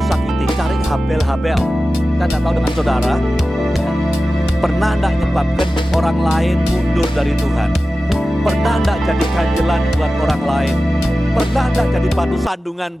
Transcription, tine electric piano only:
0, 0, Header, 1, 2, 480
1, 0, Start_track
1, 0, Tempo, 727273
1, 1037, Time_signature, 6, 3, 24, 8
1, 8230, End_track
2, 0, Start_track
2, 0, Title_t, "Tine electric piano"
2, 0, Program_c, 0, 4
2, 0, Control_c, 0, 64, 127
2, 0, Note_on_c, 0, 55, 73
2, 0, Note_on_c, 0, 57, 74
2, 0, Note_on_c, 0, 60, 79
2, 0, Note_on_c, 0, 62, 65
2, 0, Note_on_c, 0, 64, 81
2, 1005, Note_off_c, 0, 55, 0
2, 1011, Note_off_c, 0, 57, 0
2, 1016, Note_off_c, 0, 60, 0
2, 1019, Note_off_c, 0, 62, 0
2, 1020, Note_on_c, 0, 53, 74
2, 1024, Note_off_c, 0, 64, 0
2, 1032, Note_on_c, 0, 57, 74
2, 1044, Note_on_c, 0, 59, 80
2, 1045, Control_c, 0, 64, 0
2, 1054, Note_on_c, 0, 62, 74
2, 1064, Note_on_c, 0, 64, 85
2, 1166, Control_c, 0, 64, 127
2, 1740, Note_off_c, 0, 57, 0
2, 1746, Note_off_c, 0, 59, 0
2, 1751, Note_off_c, 0, 62, 0
2, 1756, Note_off_c, 0, 64, 0
2, 1885, Note_on_c, 0, 65, 69
2, 1888, Note_on_c, 0, 57, 55
2, 1995, Note_off_c, 0, 65, 0
2, 1997, Note_off_c, 0, 57, 0
2, 2008, Note_on_c, 0, 67, 72
2, 2015, Note_on_c, 0, 59, 61
2, 2117, Note_off_c, 0, 67, 0
2, 2120, Note_off_c, 0, 59, 0
2, 2132, Note_on_c, 0, 69, 76
2, 2239, Note_off_c, 0, 69, 0
2, 2251, Note_on_c, 0, 71, 70
2, 2254, Note_on_c, 0, 62, 55
2, 2358, Note_off_c, 0, 71, 0
2, 2360, Note_off_c, 0, 62, 0
2, 2367, Note_on_c, 0, 74, 62
2, 2368, Note_on_c, 0, 65, 51
2, 2442, Note_off_c, 0, 53, 0
2, 2467, Note_on_c, 0, 53, 78
2, 2477, Note_on_c, 0, 57, 70
2, 2485, Control_c, 0, 64, 0
2, 2485, Note_on_c, 0, 60, 74
2, 2498, Note_on_c, 0, 62, 69
2, 2505, Note_on_c, 0, 63, 72
2, 2534, Note_off_c, 0, 63, 0
2, 2551, Note_on_c, 0, 64, 88
2, 2590, Note_off_c, 0, 74, 0
2, 2591, Note_off_c, 0, 65, 0
2, 2607, Control_c, 0, 64, 127
2, 3885, Note_off_c, 0, 53, 0
2, 3891, Note_off_c, 0, 57, 0
2, 3895, Note_off_c, 0, 60, 0
2, 3901, Note_off_c, 0, 62, 0
2, 3905, Note_on_c, 0, 53, 72
2, 3917, Note_on_c, 0, 57, 76
2, 3925, Control_c, 0, 64, 0
2, 3928, Note_off_c, 0, 64, 0
2, 3928, Note_on_c, 0, 59, 64
2, 3938, Note_on_c, 0, 62, 72
2, 3945, Note_on_c, 0, 64, 87
2, 4046, Control_c, 0, 64, 127
2, 5325, Note_off_c, 0, 53, 0
2, 5331, Note_off_c, 0, 57, 0
2, 5336, Note_off_c, 0, 59, 0
2, 5341, Note_off_c, 0, 62, 0
2, 5342, Note_on_c, 0, 55, 84
2, 5345, Note_off_c, 0, 64, 0
2, 5354, Note_on_c, 0, 57, 70
2, 5363, Note_on_c, 0, 60, 74
2, 5364, Control_c, 0, 64, 0
2, 5375, Note_on_c, 0, 62, 78
2, 5383, Note_on_c, 0, 64, 86
2, 5496, Control_c, 0, 64, 127
2, 6763, Note_off_c, 0, 55, 0
2, 6769, Note_off_c, 0, 57, 0
2, 6774, Note_off_c, 0, 60, 0
2, 6780, Note_off_c, 0, 62, 0
2, 6783, Note_off_c, 0, 64, 0
2, 6784, Note_on_c, 0, 52, 62
2, 6792, Note_on_c, 0, 57, 71
2, 6802, Note_on_c, 0, 59, 75
2, 6807, Control_c, 0, 64, 0
2, 6814, Note_on_c, 0, 62, 71
2, 6825, Note_on_c, 0, 64, 78
2, 6828, Note_on_c, 0, 53, 84
2, 6833, Note_off_c, 0, 52, 0
2, 6917, Control_c, 0, 64, 127
2, 7735, Note_off_c, 0, 57, 0
2, 7740, Note_off_c, 0, 59, 0
2, 7746, Note_off_c, 0, 62, 0
2, 7752, Note_off_c, 0, 64, 0
2, 7761, Note_on_c, 0, 71, 63
2, 7762, Note_on_c, 0, 62, 54
2, 7987, Note_off_c, 0, 71, 0
2, 7988, Note_off_c, 0, 62, 0
2, 8000, Note_on_c, 0, 67, 72
2, 8004, Note_on_c, 0, 59, 66
2, 8113, Note_off_c, 0, 67, 0
2, 8114, Note_off_c, 0, 59, 0
2, 8125, Note_on_c, 0, 65, 70
2, 8127, Note_on_c, 0, 57, 49
2, 8214, Note_off_c, 0, 53, 0
2, 8224, Note_off_c, 0, 57, 0
2, 8230, Note_off_c, 0, 65, 0
2, 8230, End_track
0, 0, End_of_file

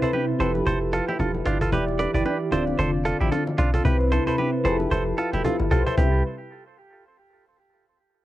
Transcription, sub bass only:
0, 0, Header, 1, 2, 480
1, 0, Start_track
1, 0, Key_signature, 0, "major"
1, 0, Tempo, 530973
1, 1561, Time_signature, 4, 2, 24, 8
1, 7452, End_track
2, 0, Start_track
2, 0, Title_t, "Sub bass"
2, 0, Program_c, 0, 38
2, 361, Note_on_c, 0, 29, 99
2, 556, Note_off_c, 0, 29, 0
2, 601, Note_on_c, 0, 29, 107
2, 908, Note_off_c, 0, 29, 0
2, 1082, Note_on_c, 0, 28, 97
2, 1276, Note_off_c, 0, 28, 0
2, 1321, Note_on_c, 0, 31, 96
2, 1560, Note_on_c, 0, 28, 107
2, 1573, Note_off_c, 0, 31, 0
2, 1867, Note_off_c, 0, 28, 0
2, 1939, Note_on_c, 0, 31, 93
2, 2021, Note_off_c, 0, 31, 0
2, 2280, Note_on_c, 0, 26, 101
2, 2475, Note_off_c, 0, 26, 0
2, 2520, Note_on_c, 0, 29, 102
2, 2828, Note_off_c, 0, 29, 0
2, 2899, Note_on_c, 0, 33, 92
2, 2981, Note_off_c, 0, 33, 0
2, 3240, Note_on_c, 0, 35, 96
2, 3435, Note_off_c, 0, 35, 0
2, 3480, Note_on_c, 0, 36, 112
2, 3788, Note_off_c, 0, 36, 0
2, 4201, Note_on_c, 0, 29, 93
2, 4395, Note_off_c, 0, 29, 0
2, 4441, Note_on_c, 0, 29, 105
2, 4635, Note_off_c, 0, 29, 0
2, 4819, Note_on_c, 0, 28, 89
2, 4901, Note_off_c, 0, 28, 0
2, 5060, Note_on_c, 0, 31, 87
2, 5142, Note_off_c, 0, 31, 0
2, 5162, Note_on_c, 0, 35, 88
2, 5274, Note_off_c, 0, 35, 0
2, 5402, Note_on_c, 0, 36, 101
2, 5625, Note_off_c, 0, 36, 0
2, 7452, End_track
0, 0, End_of_file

